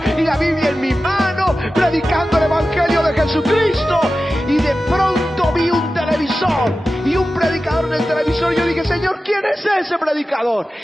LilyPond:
<<
  \new Staff \with { instrumentName = "Vibraphone" } { \time 4/4 \key b \major \tempo 4 = 106 r2. ais''8 gis''8~ | gis''4 gis''16. a''32 ais''8 ais''8 dis'''8 cis'''8 b''8~ | b''2. r4 | r1 | }
  \new Staff \with { instrumentName = "Tenor saxophone" } { \time 4/4 \key b \major dis'8 dis'8 fis'4. r8 ais'8 gis'8~ | gis'4 gis'16. a'32 ais'8 ais'8 dis''8 cis''8 b'8~ | b'2. r4 | fis'4~ fis'16. a'32 ais'2 gis'8 | }
  \new Staff \with { instrumentName = "Reed electric piano" } { \time 4/4 \key b \major <dis' fis' b' dis''>8 <dis' fis' b' cis''>8 <dis' fis' b' dis''>8 <dis' fis' b' cis''>8 <dis' fis' b' dis''>8 <dis' fis' b' fis''>8 <dis' fis' b' dis''>8 <dis' fis' b' cis''>8 | <cis' fis' ais' cis''>8 <cis' fis' ais' cis''>8 <cis' fis' ais' dis''>8 <cis' fis' ais' cis''>8 <cis' fis' ais' dis''>8 <cis' fis' ais' cis''>8 <cis' fis' ais' cis''>8 <b dis' gis' b'>8~ | <b dis' gis' b'>8 <b dis' gis' b'>8 <b dis' gis' b'>8 <b dis' gis' b'>8 <b dis' gis' b'>8 <b dis' gis' b'>8 <b dis' gis' b'>8 <b dis' gis' ais'>8 | <b dis' fis' b'>8 <b dis' fis' b'>8 <b dis' fis' b'>8 <b dis' fis' b'>8 <b dis' fis' b'>8 <b dis' fis' b'>8 <b dis' fis' cis''>8 <b dis' fis' ais'>8 | }
  \new Staff \with { instrumentName = "Reed electric piano" } { \clef bass \time 4/4 \key b \major b,4. r2 r8 | r2. r8 gis,8~ | gis,4 r2. | b,4. r2 r8 | }
  \new Staff \with { instrumentName = "Clean electric guitar" } { \time 4/4 \key b \major r4 <b dis' fis' b'>16 r8 <b dis' fis' b'>16 r4 <b dis' fis' b'>16 r16 <b dis' fis' b'>16 r16 | r4 <ais cis' fis' ais'>16 r4. r16 <ais cis' fis' ais'>16 r8. | r4 <b dis' gis' b'>16 r8 <b dis' gis' b'>16 r4 <b dis' gis' b'>16 r16 <b dis' gis' b'>16 r16 | r4 <b dis' fis' b'>16 r4. r16 <b dis' fis' b'>16 r8. | }
  \new Staff \with { instrumentName = "Fingered electric bass" } { \clef bass \time 4/4 \key b \major b,,8 fis,,4 fis,,8 fis,8 fis,,8 ais,,8 eis,,8 | fis,,8 cis,8 cis,8 fis,8 fis,,8 gis,,8 fis,,8 gis,,8 | gis,,8 dis,8 dis,8 gis,8 gis,8 dis,8 r16 gis,,16 gis,8 | b,,8 fis,,8 fis,,8 b,4 b,,8 dis,8 ais,,8 | }
  \new DrumStaff \with { instrumentName = "Drums" } \drummode { \time 4/4 <hh bd sn>8 <hh bd>8 <hh sn>8 <hh bd>8 <hh sn>8 <hh bd>8 <hh sn>8 <hh bd>8 | <hh bd sn>8 <hh bd>8 <hh sn>8 <hh bd>8 <hh sn>8 <hh bd sn>8 <hh sn>8 <hh bd>8 | <hh bd sn>8 <hh bd>8 <hh sn>8 <hh bd>8 \tuplet 3/2 { sn8 r8 sn8 sn8 sn8 tomfh8 } | <hh bd sn>8 <hh bd>8 <hh sn>8 <hh bd>8 <hh sn>8 <hh bd>8 <hh sn>8 <hh bd>8 | }
>>